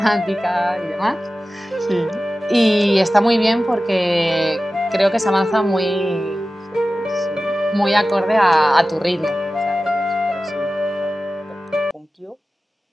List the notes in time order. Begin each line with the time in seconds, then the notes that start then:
Already playing: G2 D3
0.08 F5
0.23 E5
0.28 D5
0.38 E5
0.55 D5
1.71 C5
1.78 G2 D3 A#4
2.08 D5
2.40 D5
2.87 A#4 C5
2.95 C5
3.04 A#4
4.28 C5
4.58 D5
4.73 F5
4.90 E5
5.04 D5
5.19 A4
5.51 G4
6.74 G2 D3 A#4
7.05 D5
7.37 D5
7.84 C5
7.98 A#4
8.62 C5
9.23 D5
9.54 F5
9.85 F5
10.31 E5
10.48 D5
11.72 G2 D3 D5